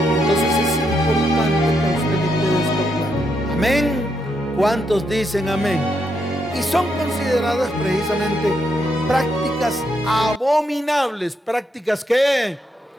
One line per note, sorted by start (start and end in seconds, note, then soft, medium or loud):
0.00 0.84 D#2 medium
0.00 0.88 D#3 medium
0.00 0.84 A#3 medium
0.00 0.86 A#3 medium
0.00 0.86 C#4 medium
0.00 1.23 C#4 medium
0.00 0.87 F#4 medium
0.00 0.91 F#4 medium
0.00 0.20 A#4 medium
0.00 2.00 A#4 medium
0.00 0.53 C#5 medium
0.00 0.19 A#5 medium
0.19 0.87 G#4 medium
0.19 0.91 F#5 medium
0.19 0.88 G#5 loud
0.54 1.99 C#5 medium
0.87 1.93 D#2 medium
0.87 1.94 D#2 medium
0.87 1.99 D#3 medium
0.87 1.93 A#3 medium
0.87 1.93 C#4 medium
0.87 1.96 G4 medium
0.87 1.60 G4 medium
0.87 1.58 G5 medium
1.24 1.59 C#4 medium
1.59 1.99 C#4 soft
1.59 3.15 D#4 soft
1.59 1.96 F4 medium
1.59 1.97 F5 medium
1.95 3.09 G#1 medium
1.95 3.13 G#1 medium
1.95 3.15 G#2 medium
1.95 3.10 F#3 medium
1.95 3.11 B3 medium
1.95 3.11 D#4 medium
1.95 2.34 G#4 medium
1.95 3.12 D#5 medium
2.34 3.15 G#3 soft
2.34 2.72 F#4 medium
2.73 3.15 B3 soft
2.73 3.87 F#4 soft
2.73 3.11 G#4 soft
3.11 4.23 C#2 medium
3.11 4.08 C#2 medium
3.11 4.20 C#3 medium
3.11 4.24 C#3 medium
3.11 4.21 F#3 medium
3.11 4.22 A#3 medium
3.11 4.23 C#4 medium
3.11 4.78 A#4 medium
3.11 4.22 C#5 medium
3.51 3.86 C#4 soft
3.87 4.62 C#4 soft
3.87 4.27 F#4 soft
4.23 5.16 C#2 soft
4.23 5.16 C#2 medium
4.23 5.42 C#3 soft
4.23 4.58 G#3 medium
4.61 5.00 F#3 soft
4.61 5.00 C#4 soft
5.00 5.38 F3 soft
5.00 6.14 C#4 soft
5.00 5.42 F4 soft
5.38 6.54 F#1 medium
5.38 6.48 F#2 medium
5.38 6.55 F#2 soft
5.38 6.47 A#3 soft
5.38 6.47 C#4 soft
5.38 6.10 F#4 medium
5.38 6.48 F#4 medium
5.38 6.11 F#5 medium
5.77 6.55 A#3 soft
6.14 7.32 C#4 soft
6.14 6.51 F4 medium
6.14 6.55 F#4 soft
6.14 6.52 F5 medium
6.52 7.72 F1 medium
6.52 7.75 F2 soft
6.52 7.72 F2 soft
6.52 7.72 G#3 medium
6.52 7.69 C#4 medium
6.52 7.32 D#4 medium
6.52 7.72 G#4 medium
6.52 7.32 D#5 medium
6.91 7.75 G#3 soft
7.33 7.72 C#4 medium
7.33 7.76 C#4 soft
7.33 7.76 G#4 soft
7.33 7.72 C#5 medium
7.70 9.80 D#2 soft
7.70 9.81 D#2 medium
7.70 9.88 D#3 soft
7.70 9.80 F#3 soft
7.70 9.80 D#4 soft
7.70 8.45 G#4 medium
7.70 8.79 A#4 medium
7.70 8.42 G#5 medium
8.11 10.36 D#4 soft
8.45 9.88 A#4 soft
8.45 8.81 A#4 medium
8.45 8.80 A#5 medium
8.80 9.84 F#4 soft
8.80 9.15 B4 medium
8.80 9.49 D#5 soft
8.80 9.16 B5 medium
9.15 9.32 A#4 medium
9.15 9.88 F#5 soft
9.15 9.33 A#5 medium
9.32 9.49 C#5 medium
9.32 9.49 C#6 medium
9.49 9.67 B4 medium
9.49 10.36 D#5 soft
9.49 9.67 B5 medium
9.66 9.84 A#4 medium
9.66 9.86 A#5 medium
9.83 10.36 B1 medium
9.83 10.36 B2 medium
9.83 10.36 G#3 medium
9.83 10.36 D#4 medium
9.83 10.36 G#4 medium
9.83 10.36 G#5 medium
10.21 10.36 B3 soft